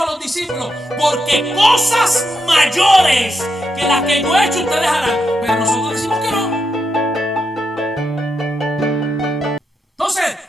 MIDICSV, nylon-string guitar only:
0, 0, Header, 1, 2, 480
1, 0, Start_track
1, 0, Key_signature, 2, "minor"
1, 0, Tempo, 829876
1, 288, Time_signature, 3, 2, 24, 8
1, 5541, End_track
2, 0, Start_track
2, 0, Title_t, "Nylon-string guitar"
2, 0, Program_c, 0, 24
2, 284, Note_on_c, 0, 47, 48
2, 766, Note_on_c, 0, 59, 39
2, 766, Note_on_c, 0, 62, 36
2, 768, Note_on_c, 0, 66, 46
2, 1233, Note_off_c, 0, 59, 0
2, 1233, Note_off_c, 0, 62, 0
2, 1234, Note_off_c, 0, 66, 0
2, 1704, Note_off_c, 0, 47, 0
2, 1725, Note_on_c, 0, 42, 56
2, 1966, Note_on_c, 0, 76, 50
2, 2191, Note_off_c, 0, 76, 0
2, 2204, Note_on_c, 0, 58, 39
2, 2208, Note_on_c, 0, 61, 36
2, 2209, Note_on_c, 0, 78, 58
2, 2212, Note_on_c, 0, 66, 43
2, 2320, Note_off_c, 0, 78, 0
2, 2331, Note_on_c, 0, 74, 53
2, 2442, Note_off_c, 0, 74, 0
2, 2449, Note_on_c, 0, 73, 59
2, 2672, Note_off_c, 0, 58, 0
2, 2672, Note_off_c, 0, 73, 0
2, 2675, Note_off_c, 0, 61, 0
2, 2676, Note_off_c, 0, 66, 0
2, 2683, Note_on_c, 0, 71, 54
2, 2909, Note_off_c, 0, 71, 0
2, 2928, Note_on_c, 0, 70, 54
2, 3144, Note_off_c, 0, 42, 0
2, 3151, Note_off_c, 0, 70, 0
2, 3169, Note_on_c, 0, 45, 57
2, 3647, Note_on_c, 0, 57, 42
2, 3650, Note_on_c, 0, 61, 39
2, 3650, Note_on_c, 0, 64, 44
2, 4113, Note_off_c, 0, 57, 0
2, 4113, Note_off_c, 0, 61, 0
2, 4114, Note_off_c, 0, 64, 0
2, 4583, Note_off_c, 0, 45, 0
2, 4608, Note_on_c, 0, 50, 56
2, 5081, Note_on_c, 0, 57, 41
2, 5085, Note_on_c, 0, 62, 40
2, 5085, Note_on_c, 0, 66, 48
2, 5318, Note_on_c, 0, 78, 56
2, 5432, Note_off_c, 0, 78, 0
2, 5444, Note_on_c, 0, 76, 53
2, 5541, Note_off_c, 0, 50, 0
2, 5541, Note_off_c, 0, 57, 0
2, 5541, Note_off_c, 0, 62, 0
2, 5541, Note_off_c, 0, 66, 0
2, 5541, Note_off_c, 0, 76, 0
2, 5541, End_track
0, 0, End_of_file